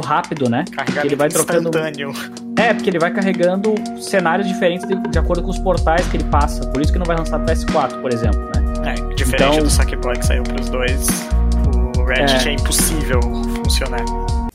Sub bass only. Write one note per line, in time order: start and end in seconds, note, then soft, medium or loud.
5.14 6.00 D#1 loud
5.99 6.19 F1 loud
6.20 6.73 D#1 medium
6.84 7.68 D#1 loud
8.54 9.62 D#1 loud
9.60 9.80 A#1 medium
9.82 10.23 D#1 loud
10.24 11.08 D#1 loud
11.31 11.84 A#1 loud
11.94 12.81 D#1 loud
12.79 12.99 F1 loud
13.01 13.54 D#1 medium
13.65 14.49 D#1 loud